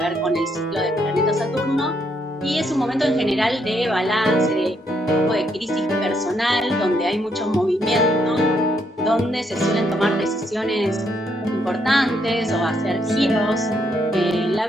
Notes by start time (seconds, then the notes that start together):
Already playing: E3 E4 E5
0.15 D#5
0.35 C5
0.55 E3 B4
0.76 D#3 A4
0.97 D3 F#3 F#4 G#4
1.16 F#3 A4
1.36 A#4
1.57 B4
1.78 A4
2.00 F#4
2.41 F#3
2.61 C3
2.81 C4
3.02 D#3
3.22 C3
3.42 B2
3.64 F#3
3.85 F#4
4.05 A4
4.24 B2 D#3 F#3 B3 D#4 B4
4.46 F#3 B3 D#4 B4
4.65 muted nylon-string guitar stroke
4.87 F#3 B3 D#4 B4
5.07 B2 D#3 F#3 B3 D#4 B4
5.27 F#3 B3 D#4 B4
5.48 muted nylon-string guitar stroke
5.68 F#3 B3 D#4 B4
5.89 G3 D4 G4 B4
6.09 D4 G4 B4
6.30 muted nylon-string guitar stroke
6.50 D4 G4 B4
6.70 G3 D4 G4 B4
6.91 D4 G4 B4
7.12 muted nylon-string guitar stroke
7.32 D4 G4 B4
7.54 muted nylon-string guitar stroke
7.81 D#3 F#3 B3 D#4 A4
7.85 D#3 F#3 B3 D#4 A4
7.90 D#3 F#3 B3 D#4 A4
7.94 B2 D#3 F#3 B3 D#4 A4
8.37 B2 D#3 F#3 B3 D#4 A4
8.57 F#3 B3 D#4 A4
8.78 muted nylon-string guitar stroke
8.98 F#3 B3 D#4 A4
9.19 muted nylon-string guitar stroke
9.51 G3 B3 E4 B4
9.55 G3 B3 E4 B4
9.59 E3 G3 B3 E4 B4
10.01 E3 G3 B3 E4 B4
10.21 B3 E4 B4
10.42 muted nylon-string guitar stroke
10.62 B3 E4 B4
10.84 A2 G3
11.06 A3
11.26 B3
11.44 A3 C4
11.67 B3
11.87 A3
12.07 E3 C4
12.28 B3
12.48 A2 A3
12.68 C4
12.90 A3
13.09 A3
13.30 A3
13.52 B3
13.71 C3 A3
13.92 D#3
14.12 E3 G3
14.33 A3
14.54 B3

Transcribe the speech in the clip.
ver con el ciclo del planeta Saturno, y es un momento en general de balance, de, un poco de crisis personal, donde hay mucho movimiento, donde se suelen tomar decisiones importantes o hacer giros en la